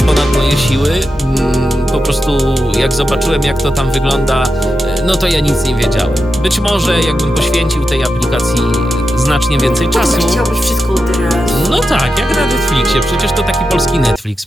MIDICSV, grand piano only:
0, 0, Header, 1, 2, 480
1, 0, Start_track
1, 0, Tempo, 342857
1, 713, Time_signature, 4, 2, 24, 8
1, 19820, End_track
2, 0, Start_track
2, 0, Title_t, "Grand piano"
2, 0, Program_c, 0, 0
2, 0, Control_c, 0, 64, 127
2, 0, Note_on_c, 0, 56, 95
2, 0, Note_on_c, 0, 60, 88
2, 0, Note_on_c, 0, 62, 88
2, 0, Note_on_c, 0, 65, 77
2, 0, Note_on_c, 0, 70, 110
2, 0, Note_on_c, 0, 72, 94
2, 1, Note_off_c, 0, 65, 0
2, 1, Note_on_c, 0, 65, 91
2, 10, Note_on_c, 0, 68, 102
2, 434, Note_off_c, 0, 56, 0
2, 440, Note_off_c, 0, 60, 0
2, 445, Note_off_c, 0, 62, 0
2, 449, Note_off_c, 0, 65, 0
2, 454, Note_off_c, 0, 68, 0
2, 455, Note_on_c, 0, 56, 92
2, 463, Note_on_c, 0, 60, 85
2, 472, Note_on_c, 0, 62, 90
2, 481, Note_on_c, 0, 65, 88
2, 491, Note_on_c, 0, 74, 105
2, 655, Note_off_c, 0, 56, 0
2, 676, Note_on_c, 0, 56, 74
2, 680, Note_off_c, 0, 60, 0
2, 685, Note_off_c, 0, 62, 0
2, 689, Note_off_c, 0, 65, 0
2, 694, Note_off_c, 0, 74, 0
2, 694, Note_on_c, 0, 63, 67
2, 712, Note_on_c, 0, 65, 65
2, 730, Control_c, 0, 64, 0
2, 730, Note_on_c, 0, 67, 68
2, 731, Note_off_c, 0, 70, 0
2, 739, Note_off_c, 0, 72, 0
2, 747, Note_on_c, 0, 70, 79
2, 991, Control_c, 0, 64, 127
2, 1854, Note_off_c, 0, 56, 0
2, 1873, Note_off_c, 0, 63, 0
2, 1875, Note_on_c, 0, 56, 86
2, 1885, Note_off_c, 0, 65, 0
2, 1894, Note_off_c, 0, 67, 0
2, 1894, Note_on_c, 0, 63, 80
2, 1902, Note_off_c, 0, 70, 0
2, 1912, Note_on_c, 0, 65, 79
2, 1929, Note_on_c, 0, 67, 80
2, 1947, Note_on_c, 0, 70, 95
2, 2575, Note_off_c, 0, 56, 0
2, 2592, Note_off_c, 0, 63, 0
2, 2596, Note_on_c, 0, 56, 78
2, 2605, Note_off_c, 0, 65, 0
2, 2613, Note_off_c, 0, 67, 0
2, 2613, Note_on_c, 0, 63, 69
2, 2622, Note_off_c, 0, 70, 0
2, 2631, Note_on_c, 0, 65, 74
2, 2650, Note_on_c, 0, 67, 73
2, 2667, Note_on_c, 0, 72, 85
2, 3787, Note_off_c, 0, 56, 0
2, 3795, Note_off_c, 0, 63, 0
2, 3804, Note_off_c, 0, 65, 0
2, 3814, Note_off_c, 0, 67, 0
2, 3815, Note_on_c, 0, 56, 79
2, 3822, Note_off_c, 0, 72, 0
2, 3823, Note_on_c, 0, 63, 75
2, 3832, Note_on_c, 0, 65, 70
2, 3842, Note_on_c, 0, 67, 72
2, 3851, Note_on_c, 0, 70, 86
2, 4020, Note_off_c, 0, 56, 0
2, 4024, Note_off_c, 0, 63, 0
2, 4029, Note_off_c, 0, 65, 0
2, 4034, Note_off_c, 0, 67, 0
2, 4038, Note_off_c, 0, 70, 0
2, 4293, Note_on_c, 0, 56, 80
2, 4302, Note_on_c, 0, 63, 76
2, 4312, Note_on_c, 0, 65, 72
2, 4319, Note_on_c, 0, 67, 74
2, 4329, Note_on_c, 0, 70, 86
2, 4494, Note_off_c, 0, 56, 0
2, 4512, Note_off_c, 0, 63, 0
2, 4515, Note_on_c, 0, 56, 77
2, 4524, Note_off_c, 0, 65, 0
2, 4528, Note_off_c, 0, 67, 0
2, 4533, Note_off_c, 0, 70, 0
2, 4533, Note_on_c, 0, 63, 69
2, 4552, Note_on_c, 0, 65, 69
2, 4570, Note_on_c, 0, 67, 68
2, 4587, Note_on_c, 0, 70, 81
2, 5696, Note_off_c, 0, 56, 0
2, 5714, Note_off_c, 0, 63, 0
2, 5717, Note_on_c, 0, 56, 91
2, 5725, Note_off_c, 0, 65, 0
2, 5734, Note_off_c, 0, 67, 0
2, 5735, Note_on_c, 0, 63, 81
2, 5742, Note_off_c, 0, 70, 0
2, 5753, Note_on_c, 0, 65, 83
2, 5771, Note_on_c, 0, 67, 80
2, 5789, Note_on_c, 0, 70, 94
2, 6417, Note_off_c, 0, 56, 0
2, 6434, Note_off_c, 0, 63, 0
2, 6438, Note_on_c, 0, 56, 81
2, 6445, Note_off_c, 0, 65, 0
2, 6454, Note_off_c, 0, 67, 0
2, 6455, Note_on_c, 0, 63, 74
2, 6463, Note_off_c, 0, 70, 0
2, 6474, Note_on_c, 0, 65, 72
2, 6492, Note_on_c, 0, 67, 73
2, 6510, Note_on_c, 0, 72, 86
2, 7628, Note_off_c, 0, 56, 0
2, 7636, Note_off_c, 0, 63, 0
2, 7646, Note_off_c, 0, 65, 0
2, 7654, Note_on_c, 0, 56, 87
2, 7655, Note_off_c, 0, 67, 0
2, 7662, Note_on_c, 0, 63, 83
2, 7664, Note_off_c, 0, 72, 0
2, 7671, Note_on_c, 0, 65, 80
2, 7681, Note_on_c, 0, 67, 80
2, 7689, Note_on_c, 0, 70, 97
2, 8114, Note_off_c, 0, 56, 0
2, 8120, Note_off_c, 0, 63, 0
2, 8124, Note_off_c, 0, 65, 0
2, 8129, Note_off_c, 0, 67, 0
2, 8133, Note_off_c, 0, 70, 0
2, 8135, Note_on_c, 0, 56, 88
2, 8144, Note_on_c, 0, 63, 79
2, 8152, Note_on_c, 0, 65, 80
2, 8161, Note_on_c, 0, 67, 82
2, 8170, Note_on_c, 0, 74, 96
2, 8355, Note_on_c, 0, 58, 76
2, 8356, Note_off_c, 0, 56, 0
2, 8361, Note_off_c, 0, 63, 0
2, 8365, Note_off_c, 0, 65, 0
2, 8369, Note_off_c, 0, 67, 0
2, 8373, Note_on_c, 0, 62, 66
2, 8374, Note_off_c, 0, 74, 0
2, 8391, Note_on_c, 0, 65, 66
2, 8409, Note_on_c, 0, 68, 68
2, 8412, Control_c, 0, 64, 0
2, 8427, Note_on_c, 0, 72, 80
2, 8642, Control_c, 0, 64, 127
2, 9534, Note_off_c, 0, 58, 0
2, 9552, Note_off_c, 0, 62, 0
2, 9555, Note_on_c, 0, 58, 90
2, 9564, Note_off_c, 0, 65, 0
2, 9573, Note_off_c, 0, 68, 0
2, 9573, Note_on_c, 0, 62, 81
2, 9582, Note_off_c, 0, 72, 0
2, 9591, Note_on_c, 0, 65, 81
2, 9608, Note_on_c, 0, 68, 81
2, 9627, Note_on_c, 0, 72, 92
2, 10256, Note_off_c, 0, 58, 0
2, 10273, Note_off_c, 0, 62, 0
2, 10277, Note_on_c, 0, 58, 78
2, 10284, Note_off_c, 0, 65, 0
2, 10293, Note_off_c, 0, 68, 0
2, 10294, Note_on_c, 0, 62, 70
2, 10302, Note_off_c, 0, 72, 0
2, 10312, Note_on_c, 0, 65, 71
2, 10331, Note_on_c, 0, 68, 72
2, 10349, Note_on_c, 0, 74, 89
2, 11467, Note_off_c, 0, 58, 0
2, 11476, Note_off_c, 0, 62, 0
2, 11485, Note_off_c, 0, 65, 0
2, 11494, Note_off_c, 0, 68, 0
2, 11494, Note_on_c, 0, 58, 77
2, 11503, Note_off_c, 0, 74, 0
2, 11503, Note_on_c, 0, 62, 71
2, 11512, Note_on_c, 0, 65, 73
2, 11521, Note_on_c, 0, 68, 73
2, 11530, Note_on_c, 0, 70, 86
2, 11700, Note_off_c, 0, 58, 0
2, 11704, Note_off_c, 0, 62, 0
2, 11709, Note_off_c, 0, 65, 0
2, 11713, Note_off_c, 0, 68, 0
2, 11717, Note_off_c, 0, 70, 0
2, 11975, Note_on_c, 0, 58, 79
2, 11985, Note_on_c, 0, 62, 74
2, 11994, Note_on_c, 0, 65, 72
2, 12003, Note_on_c, 0, 68, 73
2, 12012, Note_on_c, 0, 70, 88
2, 12175, Note_off_c, 0, 58, 0
2, 12193, Note_off_c, 0, 62, 0
2, 12196, Note_on_c, 0, 58, 73
2, 12206, Note_off_c, 0, 65, 0
2, 12210, Note_off_c, 0, 68, 0
2, 12214, Note_off_c, 0, 70, 0
2, 12214, Note_on_c, 0, 62, 68
2, 12233, Note_on_c, 0, 65, 68
2, 12250, Note_on_c, 0, 68, 66
2, 12268, Note_on_c, 0, 72, 84
2, 13376, Note_off_c, 0, 58, 0
2, 13394, Note_off_c, 0, 62, 0
2, 13397, Note_on_c, 0, 58, 87
2, 13405, Note_off_c, 0, 65, 0
2, 13414, Note_off_c, 0, 68, 0
2, 13415, Note_on_c, 0, 62, 80
2, 13423, Note_off_c, 0, 72, 0
2, 13433, Note_on_c, 0, 65, 84
2, 13451, Note_on_c, 0, 68, 79
2, 13469, Note_on_c, 0, 72, 102
2, 14096, Note_off_c, 0, 58, 0
2, 14114, Note_off_c, 0, 62, 0
2, 14117, Note_on_c, 0, 58, 84
2, 14125, Note_off_c, 0, 65, 0
2, 14134, Note_off_c, 0, 68, 0
2, 14135, Note_on_c, 0, 62, 75
2, 14143, Note_off_c, 0, 72, 0
2, 14152, Note_on_c, 0, 65, 75
2, 14171, Note_on_c, 0, 68, 70
2, 14189, Note_on_c, 0, 74, 89
2, 15307, Note_off_c, 0, 58, 0
2, 15316, Note_off_c, 0, 62, 0
2, 15325, Note_off_c, 0, 65, 0
2, 15334, Note_off_c, 0, 68, 0
2, 15334, Note_on_c, 0, 58, 92
2, 15343, Note_off_c, 0, 74, 0
2, 15343, Note_on_c, 0, 62, 82
2, 15352, Note_on_c, 0, 65, 82
2, 15361, Note_on_c, 0, 68, 78
2, 15370, Note_on_c, 0, 70, 103
2, 15793, Note_off_c, 0, 58, 0
2, 15800, Note_off_c, 0, 62, 0
2, 15805, Note_off_c, 0, 65, 0
2, 15809, Note_off_c, 0, 68, 0
2, 15814, Note_off_c, 0, 70, 0
2, 15814, Note_on_c, 0, 58, 88
2, 15823, Note_on_c, 0, 62, 83
2, 15831, Note_on_c, 0, 65, 83
2, 15841, Note_on_c, 0, 68, 80
2, 15850, Note_on_c, 0, 77, 100
2, 16036, Note_off_c, 0, 58, 0
2, 16037, Note_on_c, 0, 56, 73
2, 16040, Note_off_c, 0, 62, 0
2, 16044, Note_off_c, 0, 65, 0
2, 16049, Note_off_c, 0, 68, 0
2, 16053, Note_off_c, 0, 77, 0
2, 16055, Note_on_c, 0, 63, 67
2, 16072, Note_on_c, 0, 65, 67
2, 16087, Control_c, 0, 64, 0
2, 16091, Note_on_c, 0, 79, 69
2, 16109, Note_on_c, 0, 70, 80
2, 16373, Control_c, 0, 64, 127
2, 17215, Note_off_c, 0, 56, 0
2, 17232, Note_off_c, 0, 63, 0
2, 17236, Note_on_c, 0, 56, 88
2, 17245, Note_off_c, 0, 65, 0
2, 17253, Note_on_c, 0, 63, 85
2, 17254, Note_off_c, 0, 79, 0
2, 17263, Note_off_c, 0, 70, 0
2, 17272, Note_on_c, 0, 65, 85
2, 17290, Note_on_c, 0, 67, 82
2, 17308, Note_on_c, 0, 70, 100
2, 17934, Note_off_c, 0, 56, 0
2, 17952, Note_off_c, 0, 63, 0
2, 17955, Note_on_c, 0, 56, 80
2, 17964, Note_off_c, 0, 65, 0
2, 17973, Note_off_c, 0, 67, 0
2, 17973, Note_on_c, 0, 63, 72
2, 17982, Note_off_c, 0, 70, 0
2, 17990, Note_on_c, 0, 65, 73
2, 18009, Note_on_c, 0, 67, 70
2, 18027, Note_on_c, 0, 72, 84
2, 19146, Note_off_c, 0, 56, 0
2, 19155, Note_off_c, 0, 63, 0
2, 19164, Note_off_c, 0, 65, 0
2, 19173, Note_off_c, 0, 67, 0
2, 19175, Note_on_c, 0, 56, 77
2, 19182, Note_off_c, 0, 72, 0
2, 19184, Note_on_c, 0, 63, 74
2, 19193, Note_on_c, 0, 65, 75
2, 19201, Note_on_c, 0, 67, 74
2, 19210, Note_on_c, 0, 70, 85
2, 19380, Note_off_c, 0, 56, 0
2, 19384, Note_off_c, 0, 63, 0
2, 19389, Note_off_c, 0, 65, 0
2, 19393, Note_off_c, 0, 67, 0
2, 19398, Note_off_c, 0, 70, 0
2, 19653, Note_on_c, 0, 56, 81
2, 19662, Note_on_c, 0, 63, 72
2, 19672, Note_on_c, 0, 65, 73
2, 19680, Note_on_c, 0, 67, 74
2, 19688, Note_on_c, 0, 70, 89
2, 19820, Note_off_c, 0, 56, 0
2, 19820, Note_off_c, 0, 63, 0
2, 19820, Note_off_c, 0, 65, 0
2, 19820, Note_off_c, 0, 67, 0
2, 19820, Note_off_c, 0, 70, 0
2, 19820, End_track
0, 0, End_of_file